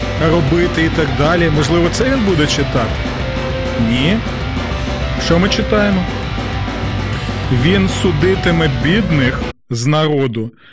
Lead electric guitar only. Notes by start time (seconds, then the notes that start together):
Already playing: D5
0.19 E5
0.47 D5
0.79 G5
1.09 G5
1.53 G5
1.69 E5
1.84 D5
2.16 D5
2.30 D5
2.60 E5
2.91 D5
3.21 C5
3.52 C5
3.82 E5
4.58 D5
4.72 D5
5.02 E5
5.33 D5
5.48 C5
5.78 E5
5.93 G5
8.36 F#5
8.66 D5
8.97 C#5
9.42 B4